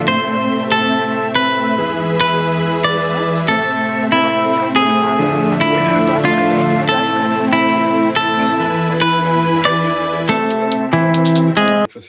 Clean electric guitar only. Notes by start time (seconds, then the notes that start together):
0.08 C5
0.72 A4
1.35 B4
2.21 B4
2.84 D5
3.48 A4
4.12 E4
4.76 G#4
5.61 E4
6.25 F4
6.89 A4
7.53 E4
8.16 A4
9.01 B4
9.65 D5
10.29 A3 A4
10.93 E3 E4
11.57 G#3 G#4